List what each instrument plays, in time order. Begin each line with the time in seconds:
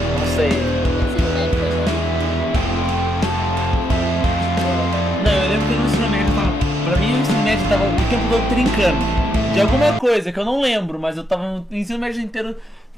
Already playing: fingered electric bass E1, clean electric guitar E2 B2 E3 G#3 D4 E4, overdriven electric guitar E2 B2 E3 B3 D4 G#4, soft synth lead D5
0.17 clean electric guitar E3 G#3 D4 E4, crash
0.50 clean electric guitar E3 G#3 D4 E4, overdriven electric guitar E3 B3 D4 G#4, soft synth lead C5, snare, crash
0.83 soft synth lead B4, kick, crash
1.02 kick
1.18 fingered electric bass E2, overdriven electric guitar E3 B3 D4 G#4, kick, crash
1.52 fingered electric bass E2, overdriven electric guitar E2 B2 E3, clean electric guitar E3 G#3 D4 E4, kick, crash
1.70 snare
1.86 overdriven electric guitar E2 B2 E3 B3 D4 G#4, clean electric guitar E3 G#3 D4 E4, soft synth lead E5, snare, crash
2.20 clean electric guitar E3 G#3 D4 E4, crash
2.54 fingered electric bass F1, overdriven electric guitar F2 C3 F3 A3 C4 F4 A4, clean electric guitar F3 A3 C4, soft synth lead G5, kick, crash
2.89 clean electric guitar A3 C4, crash
3.22 clean electric guitar F3 A3 C4, overdriven electric guitar A3 C4 F4 A4, soft synth lead A5, snare, crash
3.57 crash
3.73 kick
3.90 fingered electric bass F2, overdriven electric guitar F3 A3 C4 F4 A4, soft synth lead E5, kick, crash
4.24 fingered electric bass F2, overdriven electric guitar F2 C3 F3, clean electric guitar A3 C4, soft synth lead F5, kick, crash
4.41 snare
4.57 overdriven electric guitar F2 C3 F3 A3 C4 F4 A4, clean electric guitar F3 A3 C4, snare, crash
4.92 clean electric guitar A3 C4 E4, soft synth lead D5, crash
5.25 fingered electric bass D2, clean electric guitar D3 A3 C4 F4, overdriven electric guitar D3 A3 D4 F4 A4, kick, crash
5.60 clean electric guitar A3 C4 F4, crash
5.94 clean electric guitar D3 A3 C4 F4, overdriven electric guitar A3 D4 F4 A4, snare, crash
6.27 kick, crash
6.45 kick
6.61 overdriven electric guitar D3 A3 D4 F4 A4, fingered electric bass D3, kick, crash
6.95 fingered electric bass D3, overdriven electric guitar D3 A3 D4, clean electric guitar A3 C4 F4, kick, crash
7.13 snare
7.28 overdriven electric guitar D3 A3 D4 F4, clean electric guitar D3 A3 C4, soft synth lead F5, snare, crash
7.33 clean electric guitar F4, overdriven electric guitar A4
7.47 fingered electric bass F1
7.64 fingered electric bass G1, clean electric guitar A3 C4 F4, crash
7.82 fingered electric bass A1
7.97 fingered electric bass A1, overdriven electric guitar A2 E3 A3 C4 E4 A4, clean electric guitar A2 E3 G3 C4, soft synth lead G5, kick, crash
8.02 clean electric guitar E4
8.32 clean electric guitar G3 C4 E4, crash
8.66 clean electric guitar E3 G3 C4 E4, overdriven electric guitar A3 C4 E4 A4, soft synth lead A5, snare, crash
9.01 crash
9.18 kick
9.34 fingered electric bass A2, overdriven electric guitar A2 E3 A3 C4 E4 A4, soft synth lead E5, kick, crash
9.68 fingered electric bass A2, overdriven electric guitar A2 E3 A3, clean electric guitar G3 C4 E4, soft synth lead F5, kick, crash
9.85 snare